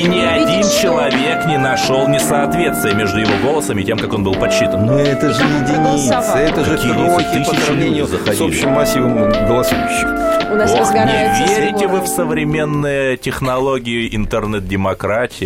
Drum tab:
HH |x-xx-x|x-xx-x|x-xx-x|x-xx-x|
SD |---o--|---o--|---o--|---o--|
BD |o----o|--o--o|o----o|-----o|

HH |x-xx-x|x-x---|
SD |---o--|------|
BD |o----o|--o---|